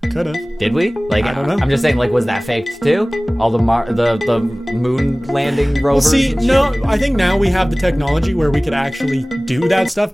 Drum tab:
CL |x-----------x-----------------x-----------x-----------------x-----------x-----------------x-----|------x-----------------x-----------------------------------x-----x-----------------x-----------|x-----------------------------x-----------------x-----------x---x---x---------x-----------x-----|------------x-----------x-----------------x-----------x--x--x--x--------x-----------x--x--x--x--|
BD |o-----------------------------------------o-----------------o-----------o-----------------------|------------------------------o-----------o-----------------------------------------------------|o-----------------------------------------o-----------------o-----------o-----------------------|o-----------------------------o-----------o-----------------------------------------------------|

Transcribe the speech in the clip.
could have. Did we? Like I don't know. I'm just saying, like, was that faked too? All the Mar- the the moon landing Well, rovers. see, and shit? no, I think now we have the technology where we could actually do that stuff.